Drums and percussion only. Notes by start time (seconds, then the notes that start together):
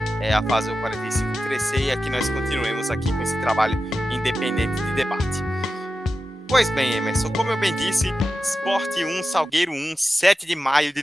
0.06 closed hi-hat
0.30 kick
0.49 cross-stick, closed hi-hat
0.93 closed hi-hat
1.16 kick
1.34 closed hi-hat
1.77 kick, closed hi-hat
2.21 cross-stick, closed hi-hat
2.64 closed hi-hat
3.06 kick, closed hi-hat
3.49 closed hi-hat
3.73 kick
3.92 cross-stick, closed hi-hat
4.35 closed hi-hat
4.58 kick
4.77 closed hi-hat
5.20 kick, closed hi-hat
5.64 cross-stick, closed hi-hat
6.06 kick, closed hi-hat
6.49 closed hi-hat
6.92 closed hi-hat
7.15 kick
7.35 cross-stick, closed hi-hat
7.78 closed hi-hat
8.01 kick
8.20 kick, snare